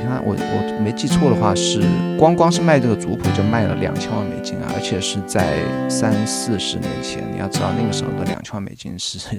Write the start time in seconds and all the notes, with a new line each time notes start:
Already playing: A3 D4 F#4 A4
0.37 A3 D4 F#4 A4
1.10 F3 C4 F4 A4
1.81 F3 C4 F4 A4
2.53 F3 C4 F4 A4
3.24 G2 D3 G3 B3 D4 G4
3.96 G3 B3 D4 G4
4.69 G3 B3 D4 G4
5.39 C3 G3 C4 E4 G4
6.11 G3 C4 E4 G4
6.82 G3 C4 E4 G4
7.54 G2 D3 G3 B3 D4 G4
8.26 G3 B3 D4 G4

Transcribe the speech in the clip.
他我我没记错的话，是光光是卖这个族谱就卖了两千万美金啊，而且是在三四十年前。你要知道那个时候的两千万美金是